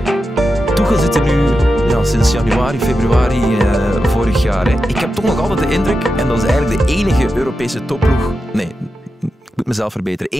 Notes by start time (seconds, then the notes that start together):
Already playing: C3 G3 A3 F4
0.06 G4, clap, high conga, low conga, shaker
0.24 shaker
0.37 G1 D3 G3 A#3 D4 F4 G4 A#4 D5, open hi-hat, high conga, low conga
0.55 shaker
0.67 G1 D4 F4 G4 A4 A#4 C5, low conga, shaker
0.85 shaker
0.98 E4 G4 A#4, high conga, shaker
1.15 A1 D4 F4 G4 A4 A#4, cross-stick, shaker
1.29 G4 C5, shaker
1.47 high conga, shaker
1.59 D4 F4 G4 A#4, kick, shaker
1.77 G1, high conga, shaker
1.88 G1 G4 A#4, low conga, shaker
2.07 shaker
2.20 D4 F4 G4 A#4, kick, high conga
2.38 G1, shaker
2.51 cross-stick, clap, high conga, low conga, shaker
2.69 shaker
2.81 F1 C3 A3 C4 F4 G4 A4 C5, open hi-hat, high conga, low conga
3.00 shaker
3.12 C4 F4 G4 A4, kick, low conga, shaker
3.30 shaker
3.43 E4 G4, high conga, shaker
3.60 F1 C4 F4 G4 A4, kick, cross-stick, shaker
3.74 A4 D5, shaker
3.92 high conga, shaker
4.04 C4 F4 G4 A4, kick, cross-stick, shaker
4.22 A1, high conga, shaker
4.33 G1 A4 C5, kick, low conga, shaker
4.52 shaker
4.65 C4 F4 G4 A4, kick, cross-stick, high conga
4.83 F1, cross-stick, shaker
4.96 clap, high conga, low conga, shaker
5.13 shaker
5.26 D1 F3 C4 D4 F4 A4, open hi-hat, high conga, low conga
5.45 shaker
5.57 D1 C4 D4 F4 A4, shaker
5.75 shaker
5.88 E4 G4, high conga, shaker
6.05 D1 C4 D4 F4 A4, cross-stick, shaker
6.19 A4 D5, shaker
6.37 high conga, shaker
6.49 C4 D4 F4 A4, kick, cross-stick, open hi-hat, shaker
6.67 F1, high conga, shaker
6.78 D1 A4 C5, kick, low conga, shaker
6.97 shaker
7.10 C4 D4 F4 A4, kick, high conga, shaker
7.28 D1, shaker
8.02 F1 C3 G3 A3 C4 F4 G4 A4, kick, floor tom, high conga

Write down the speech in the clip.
Tuchel zit er nu ja, sinds januari, februari uh, vorig jaar. Hè. Ik heb toch nog altijd de indruk, en dat is eigenlijk de enige Europese topploeg, nee, ik moet mezelf verbeteren.